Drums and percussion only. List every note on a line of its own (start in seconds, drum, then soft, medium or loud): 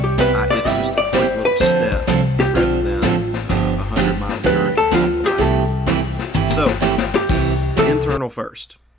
0.18 kick soft
0.18 snare medium
0.18 hi-hat pedal medium
0.51 snare soft
0.65 brush sweep medium
0.65 kick soft
0.65 snare soft
1.13 kick soft
1.13 snare medium
1.13 hi-hat pedal medium
1.60 brush sweep soft
1.60 kick soft
1.60 snare soft
1.92 kick medium
2.07 kick soft
2.07 snare medium
2.07 hi-hat pedal medium
2.40 snare soft
2.55 brush sweep medium
2.55 kick soft
2.55 snare soft
3.02 kick soft
3.02 snare medium
3.02 hi-hat pedal medium
3.34 snare soft
3.49 brush sweep medium
3.49 kick soft
3.49 snare soft
3.97 kick soft
3.97 snare medium
3.97 hi-hat pedal medium
4.29 snare soft
4.44 brush sweep medium
4.44 kick soft
4.44 snare soft
4.92 kick soft
4.92 snare medium
4.92 hi-hat pedal medium
5.24 snare soft
5.39 brush sweep medium
5.39 kick soft
5.39 snare soft
5.87 kick soft
5.87 snare medium
5.87 hi-hat pedal medium
6.19 snare soft
6.34 high tom medium
6.50 high tom medium
6.66 snare medium
6.82 snare medium
6.82 hi-hat pedal medium
6.98 snare medium
7.14 snare medium
7.29 brush sweep soft
7.29 kick medium
7.29 snare soft
7.29 crash medium
7.77 kick soft
7.77 snare medium
7.77 hi-hat pedal medium
8.09 snare soft